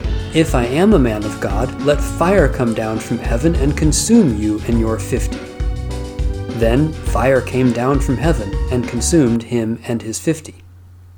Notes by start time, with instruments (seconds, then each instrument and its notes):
0.04 fingered electric bass F#1, reed electric piano F#3 A3 C#4 E4 G#4, string section F#4 F#5, kick, crash
0.13 reed electric piano A4
0.19 closed hi-hat
0.33 alto saxophone A3, closed hi-hat
0.49 kick, snare, closed hi-hat
0.62 snare
0.76 closed hi-hat
0.92 muted fingered electric bass stroke, kick, closed hi-hat
1.07 fingered electric bass A1, closed hi-hat
1.21 reed electric piano F#3 A3 C#4 E4 A4, alto saxophone C#4, closed hi-hat
1.35 closed hi-hat
1.50 alto saxophone C#4, kick, closed hi-hat
1.64 closed hi-hat
1.79 alto saxophone C#4, snare
1.93 kick, closed hi-hat
2.08 fingered electric bass G#1, closed hi-hat
2.23 snare, closed hi-hat
2.37 fingered electric bass A1, reed electric piano C3 G3 A3 E4 A4, alto saxophone C4, string section G4 G5, kick, closed hi-hat
2.52 closed hi-hat
2.66 alto saxophone C4, closed hi-hat
2.82 snare, closed hi-hat
2.95 alto saxophone B3, snare
3.10 closed hi-hat
3.24 muted fingered electric bass stroke, kick, closed hi-hat
3.40 fingered electric bass C2, closed hi-hat
3.55 fingered electric bass D2, reed electric piano C3 F#3 A3 D4 A4, string section G#4 G#5, kick, closed hi-hat
3.68 closed hi-hat
3.83 fingered electric bass F#2, kick, closed hi-hat
3.98 fingered electric bass D3, closed hi-hat
4.13 muted fingered electric bass stroke, snare
4.28 fingered electric bass D2, closed hi-hat
4.42 closed hi-hat
4.58 fingered electric bass E1, snare, closed hi-hat
4.72 fingered electric bass G1, reed electric piano G3 B3 D4 F#4 B4, string section F#4 F#5, kick, closed hi-hat
4.87 closed hi-hat
5.01 closed hi-hat
5.17 kick, closed hi-hat
5.31 snare
5.46 closed hi-hat
5.60 muted fingered electric bass stroke, kick, closed hi-hat
5.74 fingered electric bass B1, closed hi-hat
5.89 reed electric piano G3 B3 D4 G4 B4, closed hi-hat
6.04 closed hi-hat
6.19 fingered electric bass D2, string section G4 G5, kick, closed hi-hat
6.33 fingered electric bass G2, closed hi-hat
6.49 snare
6.62 kick, closed hi-hat
6.76 fingered electric bass E1, closed hi-hat
6.92 snare, closed hi-hat
7.06 fingered electric bass F#1, reed electric piano F#3 A#3 C#4 E4 A#4, string section A#4 A#5, kick, closed hi-hat
7.21 closed hi-hat
7.35 closed hi-hat
7.51 snare, closed hi-hat
7.65 snare
7.79 closed hi-hat
7.94 muted fingered electric bass stroke, kick, open hi-hat
8.10 fingered electric bass A#1, closed hi-hat
8.23 reed electric piano F#3 A#3 C#4 E4 A#4, kick, closed hi-hat
8.38 closed hi-hat
8.53 fingered electric bass C#2, reed electric piano C#6, kick, closed hi-hat
8.67 fingered electric bass F#2, closed hi-hat
8.83 reed electric piano A#5, muted fingered electric bass stroke, snare
8.96 fingered electric bass C#2, reed electric piano F#5, closed hi-hat
9.11 reed electric piano E5, closed hi-hat
9.26 fingered electric bass A#1, snare, closed hi-hat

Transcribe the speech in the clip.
If I am a man of God, let fire come down from heaven and consume you and your fifty. Then fire came down from heaven and consumed him and his fifty.